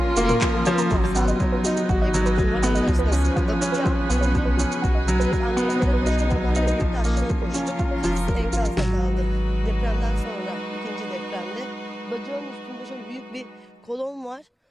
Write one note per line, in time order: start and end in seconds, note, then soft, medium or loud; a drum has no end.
0.00 0.42 F3 medium
0.00 0.17 A#3 medium
0.00 0.92 C#4 medium
0.00 1.68 C#4 medium
0.00 0.92 F4 medium
0.00 1.69 F4 medium
0.00 0.91 A#4 medium
0.16 0.33 F1 medium
0.16 0.40 A#3 loud
0.16 0.24 F#4 medium
0.16 shaker medium
0.29 0.34 A#4 medium
0.29 mid tom medium
0.29 shaker soft
0.41 0.65 F3 medium
0.41 0.45 F4 loud
0.41 kick loud
0.41 clap loud
0.41 shaker soft
0.66 0.90 F3 loud
0.66 0.69 C#5 medium
0.66 shaker medium
0.78 0.81 A#5 medium
0.78 shaker soft
0.90 1.33 G#1 loud
0.90 1.14 F#3 medium
0.90 0.96 F#4 medium
0.90 kick loud
0.90 shaker soft
1.15 1.39 B3 medium
1.15 1.18 F#5 medium
1.15 shaker medium
1.25 3.65 D#4 medium
1.25 1.31 D#5 medium
1.25 shaker soft
1.32 7.59 G#4 medium
1.40 1.63 F#3 medium
1.40 kick medium
1.40 shaker soft
1.52 1.55 B4 loud
1.64 1.88 D#4 medium
1.64 1.69 F#4 medium
1.64 shaker medium
1.77 6.81 B4 medium
1.77 shaker soft
1.89 2.80 G#1 medium
1.89 2.03 F#4 medium
1.89 1.92 F#5 medium
1.89 kick loud
1.89 shaker soft
2.02 2.04 D#5 medium
2.14 2.37 F#3 medium
2.14 shaker medium
2.26 2.29 B4 medium
2.26 shaker soft
2.38 2.52 F#3 medium
2.38 2.43 F#4 medium
2.38 kick loud
2.38 shaker soft
2.63 2.86 B3 loud
2.63 2.66 F#5 medium
2.63 shaker medium
2.75 2.78 D#5 medium
2.75 shaker soft
2.87 3.30 C#2 loud
2.87 3.11 F3 medium
2.87 4.84 F3 medium
2.87 kick loud
2.87 shaker soft
2.93 5.63 C#4 medium
2.99 3.02 B4 medium
3.12 3.35 C#4 medium
3.12 3.17 F4 medium
3.12 shaker medium
3.25 shaker soft
3.36 3.60 F3 medium
3.36 3.39 F5 medium
3.36 kick loud
3.36 shaker soft
3.48 3.51 C#5 medium
3.61 3.84 C#4 medium
3.61 shaker medium
3.72 3.76 B4 medium
3.72 shaker soft
3.85 4.09 F3 medium
3.85 3.90 F4 medium
3.85 kick loud
3.85 shaker soft
4.09 4.64 B1 medium
4.09 4.33 B3 medium
4.09 4.13 F5 medium
4.09 shaker medium
4.21 4.25 C#5 medium
4.21 shaker soft
4.35 4.58 F3 medium
4.35 kick medium
4.35 shaker soft
4.45 4.49 B4 medium
4.57 4.82 C#4 medium
4.57 4.63 F4 medium
4.57 shaker medium
4.72 shaker soft
4.82 5.26 B1 medium
4.82 4.98 F#4 medium
4.82 4.86 F#5 medium
4.82 kick loud
4.82 shaker soft
4.95 4.98 D#5 medium
5.08 5.31 F#3 medium
5.08 7.59 D#4 medium
5.08 shaker medium
5.20 5.23 B4 loud
5.20 shaker soft
5.31 5.47 F#3 medium
5.31 5.37 F#4 medium
5.31 kick medium
5.31 shaker soft
5.56 5.80 B3 medium
5.56 5.60 F#5 medium
5.56 shaker medium
5.68 5.72 D#5 medium
5.68 shaker soft
5.82 6.74 B1 medium
5.82 6.05 F#3 medium
5.82 kick loud
5.82 shaker soft
5.94 5.97 B4 loud
6.06 6.30 D#4 medium
6.06 6.12 F#4 medium
6.06 shaker medium
6.19 shaker soft
6.30 6.55 F#3 medium
6.30 6.34 F#5 medium
6.30 kick loud
6.30 shaker soft
6.43 6.46 D#5 medium
6.55 6.79 D#4 medium
6.55 shaker medium
6.67 6.71 B4 loud
6.67 shaker soft
6.79 7.23 A#1 medium
6.79 7.04 F3 medium
6.79 6.85 F4 medium
6.79 kick medium
6.79 shaker soft
6.88 8.77 C#4 medium
7.04 7.28 A#3 medium
7.04 8.76 F4 medium
7.04 7.08 F5 medium
7.04 shaker medium
7.17 7.20 C#5 medium
7.17 shaker soft
7.30 7.53 F3 medium
7.30 kick medium
7.30 shaker soft
7.42 7.45 A#4 medium
7.54 7.78 C#4 medium
7.54 7.59 F4 medium
7.54 shaker medium
7.62 8.77 A#4 medium
7.67 shaker soft
7.79 7.93 F4 medium
7.79 7.82 F5 medium
7.79 kick medium
7.79 shaker soft
7.91 7.94 C#5 medium
8.03 8.46 F1 medium
8.03 8.27 F3 medium
8.03 8.08 C#5 medium
8.03 shaker medium
8.16 shaker soft
8.28 8.33 F#4 medium
8.28 8.52 A#4 medium
8.28 kick medium
8.28 shaker soft
8.40 8.48 F4 medium
8.52 8.69 G#1 medium
8.52 8.60 F4 medium
8.52 8.76 F4 medium
8.52 shaker medium
8.65 8.68 F5 medium
8.65 shaker soft
8.76 10.20 G#1 medium
8.76 9.00 F#3 medium
8.76 13.46 G#3 medium
8.76 9.00 F#4 medium
8.76 snare medium
8.76 floor tom medium
8.84 13.46 D#4 medium
8.92 13.47 F#4 medium
9.00 13.47 B4 medium